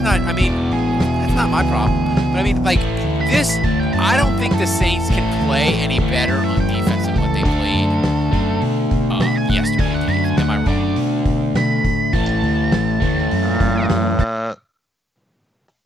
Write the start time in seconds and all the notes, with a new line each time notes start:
Already playing: E2 B2 E3 G5
0.11 B1 E5, kick, open hi-hat
0.40 E1 E2 B2 E3, kick, open hi-hat
0.44 D5
0.69 A1 G#4, open hi-hat
0.99 E1, snare, open hi-hat
1.28 A1 E2 B2 E3, kick, open hi-hat
1.45 snare
1.59 C#2, open hi-hat
1.87 D2, kick, open hi-hat
2.16 C#2, snare, open hi-hat
2.46 B1, kick, open hi-hat
2.75 A1 A2 E3 A3, kick, open hi-hat
3.04 D2, open hi-hat
3.21 B5
3.33 A1, snare, open hi-hat
3.50 B5
3.63 D2 A2 E3 A3 A5, kick, open hi-hat
3.79 G5
3.93 F#2 A5, open hi-hat
4.08 G5
4.22 F#2 E5, kick, open hi-hat
4.40 B4
4.51 F#2 A4, snare, open hi-hat
4.80 E2, kick, open hi-hat
5.09 A1 A2 E3 A3, kick, open hi-hat
5.39 D2, open hi-hat
5.68 A1, snare, open hi-hat
5.98 D2 A2 E3 A3, kick, open hi-hat
6.14 B5, snare
6.28 F#2 A5, open hi-hat
6.44 E5
6.57 F#2 G5, kick, open hi-hat
6.74 E5
6.86 F#2 B4, snare, open hi-hat
7.04 G4
7.16 C#2 A4, kick, open hi-hat
7.44 D2 D3 A3 D4, kick, open hi-hat
7.48 A4
7.74 F#2, open hi-hat
8.03 D2, snare, open hi-hat
8.31 F#2 D3 A3 D4, kick, open hi-hat
8.62 B2, open hi-hat
8.91 B2, kick, open hi-hat
9.19 B2 B5, snare, open hi-hat
9.35 G#5
9.49 A2 F#5, kick, open hi-hat
9.64 B5
9.78 D2 D3 A3 D4 G#5, kick, open hi-hat
9.95 F#5
10.08 F#2 B5, open hi-hat
10.24 G#5
10.37 D2 F#5, snare, open hi-hat
10.66 F#2 D3 A3 D4 D5, kick, open hi-hat
10.96 B2, open hi-hat
11.26 B2, kick, open hi-hat
11.54 B2 B5, snare, open hi-hat
11.84 A2, kick, open hi-hat
12.13 A1 A2 E3 A3 A5, kick, open hi-hat
12.42 D2, open hi-hat
12.72 A1, snare, open hi-hat
13.00 D2 A2 E3 A3, kick, open hi-hat
13.18 snare
13.31 F#2, open hi-hat
13.60 F#2, kick, open hi-hat
13.89 F#2, snare, open hi-hat
14.19 E2 B5, kick, open hi-hat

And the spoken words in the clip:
not. I mean, that's not my problem. But I mean, like this, I don't think the Saints can play any better on defense than what they played uh, yesterday. Dave, am I wrong? Uh,